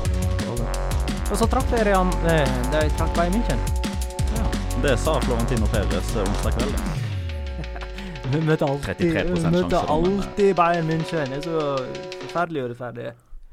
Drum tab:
CC |--------------------------------|--------------------------------|--------------------------------|--------------------------------|
RD |x---x-x-x---x---x---x---x-------|x---x---x---x---x---x---x---x---|x---x-x-x---x---x---x---x---x---|x---x---x---x---x---x---x---x---|
HH |x-x-x---x---x---x---x-x-x-x-x-x-|x-x-x---x---x---x---x-x-x-x-x-x-|x-x-x---x---x---x---x-x-x-x-x-x-|x-x-x---x---x---x---x-x-x-x-x-x-|
SH |----x-------x-------x-x-----x---|----x-------x-------x-------x---|----x-------x-------x-x-----x---|----x-------x-------x-------x---|
SD |--o---o-o-o---------o---o-o-----|--o---o-o-o-------------o-----o-|--o---o-o-o-------------o-o-----|--o---o-o-o-------------o-----o-|
T1 |--------------------------------|--------------------------------|--------------------------------|--------------------------------|
T2 |--------------------------------|--------------------------------|--------------------------------|--------------------------------|
BD |o---o---------------o-----o-----|o---o---------------------------|o---o---------------o-----o-----|o---o---------------------------|

CC |--------------------------------|x-------------------------------|--------------------------------|--------------------------------|
RD |x---x-x-x---x---x-xxx---x---x---|x---x---x---x---x---x---x---x---|x---x-x-x---x---x---x---x---x---|x---x---x---x---x---x---x---x---|
HH |x-x-x---x---x---x---x-x-x-x-x-x-|x-x-x---x---x---x---x-x-x-x-x-x-|x-x-x---x---x---x---x-x-x-x-x-x-|x-x-x---x---x---x---x-x-x-x-x-x-|
SH |----x-----x-x-------x-x-----x---|--------------------------------|--------------------------------|--------------------------------|
SD |--o---o-o-o-o---o-oo----o-o-----|--o---------------------------o-|--o-----------------------o-----|--o---------------------------o-|
T1 |----------------------------o---|--------------------------------|--------------------------------|--------------------------------|
T2 |------------------------------o-|--------------------------------|--------------------------------|--------------------------------|
BD |o---o---------------o-----o-----|--------------------------------|--------------------------------|--------------------------------|

CC |--------------------------------|
RD |x---x-x-x---x---x---x---x---x---|
HH |x-x-x---x---x---x---x-x-x-x-x-x-|
SH |--------------------------------|
SD |--o-----------------------o-----|
T1 |--------------------------------|
T2 |--------------------------------|
BD |--------------------------------|